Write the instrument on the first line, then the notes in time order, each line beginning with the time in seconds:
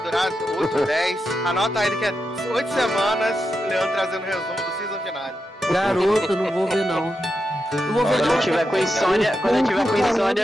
guzheng
Already playing: A2 A4 B4 D5 E5
0.12 A4
0.23 A4
0.30 A4
0.40 A4
0.47 A4
0.53 A4
0.63 A4
0.71 A4
0.77 A4
0.85 A4
1.26 B2
1.30 B4
1.84 D5
2.38 E5
2.71 D4 E4
2.76 F#4
2.80 A4
2.85 B4 D5
2.91 E5
2.98 F#5
3.53 E5
3.70 E5
3.81 D5
4.32 B4
4.57 B4
5.62 D5
6.15 E5
6.71 F#5
7.23 A5
7.72 D3
7.78 D5
8.29 E5
8.74 A5
8.81 F#5
9.33 A5
9.85 A2 A4
9.96 A4
10.02 A4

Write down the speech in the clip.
durar, 8 ou 10. Anota aí daqui a 8 semanas, Leandro trazendo o resumo do season finale. Garoto, não vou ver, não. Não vou ver, Quando não. eu tiver com insônia, quando eu tiver com insônia,